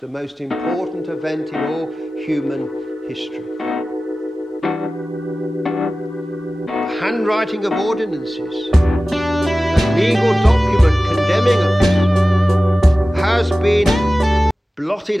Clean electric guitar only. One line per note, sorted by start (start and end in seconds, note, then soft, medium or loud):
0.51 0.72 B2 medium
0.51 0.72 A3 medium
0.51 0.72 D#4 medium
0.51 0.73 F#4 medium
1.54 1.76 B2 soft
1.54 1.76 A3 soft
1.54 1.75 D#4 medium
1.54 1.75 F#4 soft
3.60 3.81 B2 soft
3.60 3.81 A3 soft
3.60 3.81 D#4 medium
3.60 3.81 F#4 soft
4.63 4.84 E3 medium
4.63 4.84 G3 medium
4.63 4.84 D4 medium
4.63 4.84 F#4 medium
5.65 5.87 E3 soft
5.65 5.87 G3 soft
5.65 5.86 D4 medium
5.65 5.86 F#4 medium
6.68 6.89 B2 medium
6.68 6.89 A3 medium
6.68 6.89 D#4 medium
6.68 6.89 F#4 medium
7.71 7.92 B2 soft
7.71 7.92 A3 soft
7.71 7.92 D#4 soft
7.71 7.92 F#4 soft
8.74 8.94 E3 medium
8.74 8.94 B3 medium
8.74 8.95 D4 medium
8.74 8.95 G4 medium
9.76 9.97 E3 soft
9.76 9.97 B3 medium
9.76 9.97 D4 medium
9.76 9.97 G4 medium
11.80 12.02 E3 soft
11.80 12.02 B3 soft
11.80 12.02 D4 soft
11.80 12.01 G4 medium
13.86 14.07 E3 soft
13.86 14.07 B3 medium
13.86 14.07 D4 medium
13.86 14.06 G4 medium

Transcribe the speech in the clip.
the most important event in all human history. The handwriting of ordinances, the legal document condemning us, has been blotted